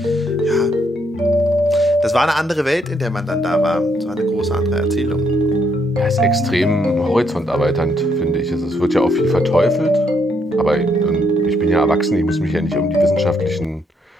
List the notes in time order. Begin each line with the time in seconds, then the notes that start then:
Already playing: G2 A#3
0.04 D3 A#4
0.27 F4 G4
0.39 A4
0.51 A#3 G4
0.73 F4 A#4
0.96 A#3
1.14 F2 G#3 F4
1.19 D5
1.25 D5
1.33 D5
1.40 D5
1.46 D5
1.52 D5
1.59 D5
1.66 D5
1.73 D5
1.79 D5
1.87 D5
1.93 D5
2.01 D5
2.83 C3
3.06 A3
3.29 D#4 D#5
3.52 G3 D5
3.74 D#4 C5
3.95 A3
4.17 G3 A4
4.39 F2 G#4
4.47 G#4
4.54 G#4
4.61 G3 G#4
4.68 G#4
4.75 G#4
4.83 D#4 G#4
4.90 G#4
4.98 G#4
5.04 C3 G#4
5.11 G#4
5.19 G#4
5.26 D#4 G#4
5.33 G#4
5.41 G#4
5.49 G3 G#4
5.55 G#4
5.62 G#4
5.74 C3
5.96 G#2 C5
6.18 A#3 F5
6.40 C4
6.62 D#3 D#5
6.84 C4 C5
7.06 A#3 A#4
7.30 D#3
7.53 C#3 G#4
7.61 G#4
7.68 G#4
7.75 F3 G#4
7.82 G#4
7.90 G#4
7.97 C4 G#4
8.05 G#4
8.12 G#4
8.19 G#4
8.25 F3 G#4
8.34 G#4
8.48 C4
8.71 F3 F4
8.84 D#4
8.95 C4 F4
9.07 G4
9.19 C3 A4
9.30 A#4
9.40 A3 C5
9.53 D5
9.63 D#4 D#5
9.85 G3 D5
10.08 D#4 C5
10.30 A3
10.52 G3 A4
10.73 F3 G#4
10.81 G#4
10.88 G#4
10.95 G3 G#4
11.02 G#4
11.08 G#4
11.14 D#4 G#4
11.22 G#4
11.30 G#4
11.37 G3 G#4
11.45 G#4
11.53 G#4
11.61 D#4 G#4
11.68 G#4
11.75 G#4
11.82 G3 G#4
11.89 G#4
11.96 G#4
12.07 D#4
12.29 D#3
12.50 G3
12.72 D4 D#5
12.95 G3 D5
13.16 G2 C5
13.39 F3 A#4